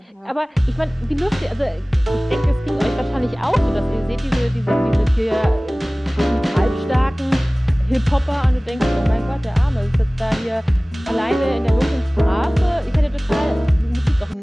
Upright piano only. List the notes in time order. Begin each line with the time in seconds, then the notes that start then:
2.06 E4 A4
2.31 F#4 B4
2.69 D4 G4
2.80 G#3 C4 D4 F4
3.55 G3 B3 D4 E4
4.67 G3 B3 D4 E4
5.31 F#4 B4
5.44 E4 A4
5.68 D4 G4
6.17 G#3 B3 D4 F4
6.54 G3 A3 D4 F#4
8.80 G#3 C4 D4 F4
11.06 B3 E4
11.31 C#4 F#4
11.44 D4 G4
11.68 E4 A4
12.17 G#3 A#3 D#4 E4
13.29 G#3 A#3 D#4 E4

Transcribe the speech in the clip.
Ja. Aber ich meine, wie lustig, also ich denke, es ging euch wahrscheinlich auch so, dass ihr seht diese, diese, diese vier äh, gefühlt halbstarken Hip-Hopper und du denkst, oh mein Gott, der Arme ist jetzt da hier alleine in der dunklen Straße. Ich hätte total, mir tut es auch im Mhm.